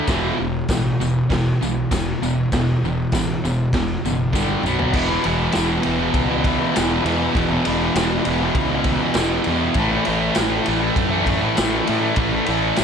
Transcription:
0.07 fingered electric bass E1, distorted electric guitar E2 B2 E3, kick, snare, tambourine, crash
0.40 fingered electric bass E1, distorted electric guitar E2 B2
0.68 fingered electric bass A1, distorted electric guitar E2 B2, kick, snare, tambourine, crash
1.00 fingered electric bass E1, distorted electric guitar E2 B2, tambourine
1.30 fingered electric bass E1, distorted electric guitar E2 B2, kick, snare, crash
1.62 fingered electric bass B1, distorted electric guitar E2 B2, tambourine
1.91 fingered electric bass E1, distorted electric guitar E2 B2, kick, snare, tambourine, crash
2.22 fingered electric bass E1, distorted electric guitar E2 B2, tambourine
2.52 fingered electric bass E1, distorted electric guitar E2 B2, kick, snare, tambourine, crash
2.83 fingered electric bass E1, distorted electric guitar E2 B2, tambourine
3.12 fingered electric bass A1, distorted electric guitar E2 B2, kick, snare, tambourine, crash
3.44 fingered electric bass E1, distorted electric guitar E2 B2, tambourine
3.73 fingered electric bass E1, distorted electric guitar E2 B2, kick, snare, crash
4.05 fingered electric bass F#1, distorted electric guitar E2 B2, tambourine
4.33 fingered electric bass G1, distorted electric guitar G2 D3 G3, kick, snare, tambourine
4.63 fingered electric bass B1, distorted electric guitar B2 F#3 B3, mid tom, tambourine
4.79 floor tom
4.93 fingered electric bass E1, distorted electric guitar E2 B2 E3, kick, crash
5.08 distorted electric guitar B2 E3
5.24 fingered electric bass E1, distorted electric guitar E2 B2 E3, ride
5.52 fingered electric bass E1, distorted electric guitar E2 B2, snare, ride, tambourine
5.57 distorted electric guitar E3
5.81 distorted electric guitar E2 B2, ride
5.85 fingered electric bass E1, distorted electric guitar E3
5.98 distorted electric guitar B2 E3
6.14 fingered electric bass C#2, kick, ride
6.28 distorted electric guitar B2 E3
6.44 distorted electric guitar E2 B2 E3, kick, ride
6.59 distorted electric guitar B2 E3
6.72 distorted electric guitar E2 B2, ride, tambourine
6.77 fingered electric bass E1, distorted electric guitar E3, snare
7.03 distorted electric guitar E2 B2 E3, fingered electric bass E2, ride
7.18 distorted electric guitar B2 E3
7.34 fingered electric bass E1, distorted electric guitar E2 B2, kick, ride
7.38 distorted electric guitar E3
7.49 distorted electric guitar E3
7.54 distorted electric guitar B2
7.65 fingered electric bass E1, distorted electric guitar E2 B2, ride
7.71 distorted electric guitar E3
7.95 fingered electric bass E1, distorted electric guitar E2 B2 E3, snare, ride, tambourine
8.25 fingered electric bass E1, distorted electric guitar E2 B2, ride
8.30 distorted electric guitar E3
8.41 distorted electric guitar B2 E3
8.55 fingered electric bass C#2, kick, ride
8.71 distorted electric guitar B2 E3
8.84 kick, ride
8.89 distorted electric guitar E2 B2 E3
9.02 distorted electric guitar B2 E3
9.14 fingered electric bass E1, distorted electric guitar E2, snare, ride, tambourine
9.19 distorted electric guitar B2 E3
9.44 distorted electric guitar E2, fingered electric bass E2, ride
9.48 distorted electric guitar B2 E3
9.61 distorted electric guitar B2 E3
9.74 fingered electric bass A1, distorted electric guitar A2, kick, ride
9.79 distorted electric guitar E3 A3
9.92 distorted electric guitar A3
9.97 distorted electric guitar E3
10.05 fingered electric bass A1, distorted electric guitar A2 E3, ride
10.09 distorted electric guitar A3
10.35 fingered electric bass A1, distorted electric guitar A2 E3, snare, ride, tambourine
10.40 distorted electric guitar A3
10.64 fingered electric bass A1, distorted electric guitar A2 E3, ride
10.68 distorted electric guitar A3
10.79 distorted electric guitar E3 A3
10.96 fingered electric bass F#2, kick, ride
11.10 distorted electric guitar E3 A3
11.26 distorted electric guitar A2 E3 A3, kick, ride
11.41 distorted electric guitar E3 A3
11.56 fingered electric bass A1, distorted electric guitar A2 E3, snare, ride, tambourine
11.61 distorted electric guitar A3
11.85 distorted electric guitar A2 E3, fingered electric bass A2, ride
11.89 distorted electric guitar A3
12.00 distorted electric guitar A3
12.04 distorted electric guitar E3
12.15 fingered electric bass A1, distorted electric guitar A2 E3, kick, ride
12.19 distorted electric guitar A3
12.32 distorted electric guitar E3 A3
12.46 fingered electric bass A1, distorted electric guitar A2 E3, ride
12.50 distorted electric guitar A3
12.76 fingered electric bass A1, distorted electric guitar A2 E3 A3, snare, ride, tambourine

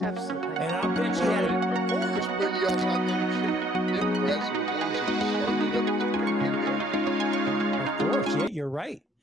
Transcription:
0.03 synth arpeggio sound F#3, supersaw synth A#3 C#4 F#4 C#5 F#5
0.16 synth arpeggio sound A#3
0.30 synth arpeggio sound C#4
0.43 synth arpeggio sound F#4
0.56 synth arpeggio sound F#5
0.69 synth arpeggio sound A#5
0.83 tine electric piano F#3 A#3 C#4 F#4, synth arpeggio sound C#6
0.96 tine electric piano F#3 A#3 C#4 D#4, synth arpeggio sound F#6
1.09 synth arpeggio sound F#3
1.22 tine electric piano F#3 A#3 C#4 F#4, synth arpeggio sound A#3
1.36 synth arpeggio sound C#4
1.49 tine electric piano F#3 A#3 C#4 F#4, synth arpeggio sound F#4
1.62 synth arpeggio sound F#5
1.76 synth arpeggio sound A#5
1.89 synth arpeggio sound C#6
2.02 synth arpeggio sound F#6
2.15 synth arpeggio sound F#3, supersaw synth F#3 B3 D#4 D#5
2.29 synth arpeggio sound B3
2.42 synth arpeggio sound D#4
2.55 synth arpeggio sound F#4
2.68 tine electric piano F#3 B3 D#4 F#4, synth arpeggio sound F#5
2.82 tine electric piano F#3 B3 D#4 F#4, synth arpeggio sound B5
2.95 synth arpeggio sound D#6
3.08 synth arpeggio sound F#6
3.22 synth arpeggio sound F#3
3.35 synth arpeggio sound B3
3.48 synth arpeggio sound D#4
3.62 synth arpeggio sound F#4
3.75 tine electric piano F#3 B3 D#4 F#4, synth arpeggio sound F#5
3.88 synth arpeggio sound B5
4.01 tine electric piano F#3 B3 D#4 G#4, synth arpeggio sound D#6
4.15 synth arpeggio sound F#6
4.28 supersaw synth G#3 F#4 B4 F#5, synth arpeggio sound G#3
4.41 synth arpeggio sound B3
4.55 synth arpeggio sound D#4
4.68 synth arpeggio sound F#4
4.81 synth arpeggio sound G#4
4.94 synth arpeggio sound B4
5.07 tine electric piano G#3 B3 D#4 F#4, synth arpeggio sound D#5
5.21 tine electric piano G#3 B3 D#4 G#4, synth arpeggio sound F#5
5.34 synth arpeggio sound G#3
5.47 tine electric piano G#3 B3 D#4 F#4, synth arpeggio sound B3
5.61 synth arpeggio sound D#4
5.74 tine electric piano G#3 B3 D#4 F#4, synth arpeggio sound F#4
5.87 synth arpeggio sound G#4
6.01 synth arpeggio sound B4
6.14 tine electric piano G#3 C#4 D#4 F4, supersaw synth G#3 D#4 F4 C#5 F5, synth arpeggio sound G#5
6.27 synth arpeggio sound C#6
6.40 synth arpeggio sound C#3
6.54 synth arpeggio sound G#3
6.67 synth arpeggio sound C#4
6.80 synth arpeggio sound D#4
6.93 tine electric piano G#3 C#4 D#4 F4, synth arpeggio sound F4
7.07 tine electric piano G#3 C#4 D#4 F4, synth arpeggio sound C#5
7.20 synth arpeggio sound G#5
7.33 synth arpeggio sound C#6
7.47 synth arpeggio sound C#3
7.60 synth arpeggio sound G#3
7.73 synth arpeggio sound C#4
7.87 synth arpeggio sound D#4
7.99 tine electric piano G#3 C#4 D#4 G#4, synth arpeggio sound F4
8.13 synth arpeggio sound C#5
8.26 tine electric piano G#3 C#4 D#4 F4, synth arpeggio sound G#5
8.40 synth arpeggio sound C#6

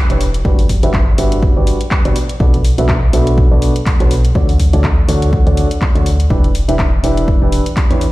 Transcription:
0.10 fm bass E1, upright piano E3 D4 E4 G4 B4 C#5, closed hi-hat
0.21 open hi-hat
0.34 closed hi-hat
0.45 fm bass G1, upright piano G3 D4 F#4 G4 B4 D5, kick
0.59 open hi-hat
0.69 kick, open hi-hat
0.83 fm bass G1, upright piano G3 D4 F#4 G4 B4 E5, closed hi-hat
0.94 kick, clap
1.18 fm bass G1, upright piano G3 D4 F#4 G4 B4 E5, open hi-hat
1.32 closed hi-hat
1.43 kick
1.56 fm bass G1, upright piano G3 D4 F#4 G4 B4 D5
1.67 open hi-hat
1.81 closed hi-hat
1.91 kick, clap
2.05 fm bass G1, upright piano B2 D4 F#4 G4 B4 D5, closed hi-hat
2.16 open hi-hat
2.29 closed hi-hat
2.40 fm bass B1, upright piano B2 D4 F#4 A4 B4 D5, kick
2.54 closed hi-hat
2.65 open hi-hat
2.78 fm bass B1, upright piano B2 D4 F#4 A4 B4 E5, closed hi-hat
2.89 kick, clap
3.13 fm bass B1, upright piano B2 D4 F#4 A4 B4 E5, open hi-hat
3.27 closed hi-hat
3.38 kick
3.51 fm bass B1, upright piano B2 D4 F#4 A4 B4 D5
3.62 open hi-hat
3.76 closed hi-hat
3.86 kick, clap, open hi-hat
4.00 fm bass B1, upright piano B2 D4 F#4 A4 B4 C#5, closed hi-hat
4.11 open hi-hat
4.25 closed hi-hat
4.35 fm bass D2, upright piano D3 D4 F#4 A4 C#5 D5, kick
4.49 open hi-hat
4.60 kick, open hi-hat
4.73 fm bass D2, upright piano D3 D4 F#4 A4 C#5 D5, closed hi-hat
4.84 kick, clap
5.08 fm bass D2, upright piano D3 D4 F#4 A4 C#5 D5, open hi-hat
5.22 closed hi-hat
5.33 kick
5.46 fm bass D2, upright piano D3 D4 F#4 A4 C#5 D5, closed hi-hat
5.57 open hi-hat
5.71 closed hi-hat
5.82 kick, clap
5.95 fm bass D2, upright piano D3 D4 F#4 A4 C#5 D5, closed hi-hat
6.06 open hi-hat
6.20 closed hi-hat
6.30 fm bass E1, upright piano E3 D4 E4 G4 B4 D5, kick
6.44 closed hi-hat
6.55 open hi-hat
6.68 fm bass E1, upright piano E3 D4 E4 G4 B4 E5, closed hi-hat
6.79 kick, clap
7.03 fm bass E1, upright piano E3 D4 E4 G4 B4 E5, open hi-hat
7.17 closed hi-hat
7.28 kick
7.42 fm bass E1, upright piano E3 D4 E4 G4 B4 D5
7.52 open hi-hat
7.66 closed hi-hat
7.77 kick, clap, open hi-hat
7.90 fm bass E2, upright piano E3 D4 E4 G4 B4 C#5, closed hi-hat
8.01 open hi-hat

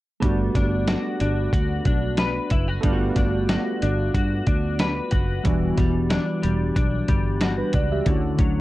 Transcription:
0.20 fingered electric bass G1, clean electric guitar G3, synth keys A3 B3 D4, kick, closed hi-hat
0.25 synth keys F#4
0.55 fingered electric bass G1, clean electric guitar D4, kick, snare, closed hi-hat
0.88 clean electric guitar F#4, snare, closed hi-hat
1.20 fingered electric bass G1, clean electric guitar D4, closed hi-hat
1.53 fingered electric bass D2, clean electric guitar F#4, kick, closed hi-hat
1.85 fingered electric bass B1, clean electric guitar D4, kick, closed hi-hat
2.17 clean electric guitar B4, snare, closed hi-hat
2.50 fingered electric bass F#1, clean electric guitar E4, kick, closed hi-hat
2.68 clean electric guitar F#4
2.81 fingered electric bass G1, clean electric guitar G3, synth keys A3 B3 D4, kick, closed hi-hat
2.86 synth keys F4
2.93 synth keys F#4
3.16 fingered electric bass G1, clean electric guitar D4, kick, snare, closed hi-hat
3.49 clean electric guitar F#4, snare, closed hi-hat
3.82 fingered electric bass G1, clean electric guitar D4, closed hi-hat
4.14 fingered electric bass G2, clean electric guitar F#4, kick, closed hi-hat
4.47 fingered electric bass D2, clean electric guitar D4, kick, closed hi-hat
4.79 clean electric guitar B4, snare, closed hi-hat
5.11 fingered electric bass F#1, clean electric guitar F#4, kick, closed hi-hat
5.44 fingered electric bass E1, clean electric guitar E3, synth keys G3 B3 D4, kick, closed hi-hat
5.49 synth keys F#4
5.77 fingered electric bass E1, clean electric guitar G3, kick, snare, closed hi-hat
6.10 clean electric guitar D4, snare, closed hi-hat
6.43 fingered electric bass E1, clean electric guitar G3, closed hi-hat
6.76 fingered electric bass B1, clean electric guitar D4, kick, closed hi-hat
7.08 fingered electric bass G1, clean electric guitar G3, kick, closed hi-hat
7.41 clean electric guitar F#4, snare, closed hi-hat
7.58 synth keys D4 B4
7.73 fingered electric bass C#2, clean electric guitar D4, synth keys F#4 D5, kick, closed hi-hat
7.92 synth keys G4 E5
8.05 fingered electric bass D2, clean electric guitar D3, synth keys A3 C#4 E4, kick, closed hi-hat
8.11 synth keys F#4
8.39 fingered electric bass D2, clean electric guitar F#3, kick, closed hi-hat

